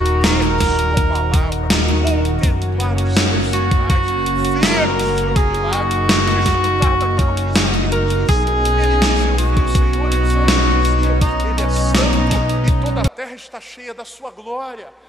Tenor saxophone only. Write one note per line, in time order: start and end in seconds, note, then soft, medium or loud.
0.00 0.25 F#4 loud
0.24 2.07 A#4 loud
3.53 3.87 F#4 loud
3.90 4.59 F#4 loud
4.63 5.38 A#4 loud
5.36 5.74 G#4 loud
5.73 7.20 F#4 loud
7.19 7.65 C#4 medium
7.92 8.26 A#4 loud
8.29 9.34 G#4 loud
9.38 11.17 F#4 loud
11.21 11.59 D#4 loud
11.58 11.94 C#4 medium
11.95 12.73 D#4 loud
13.04 13.08 C#4 loud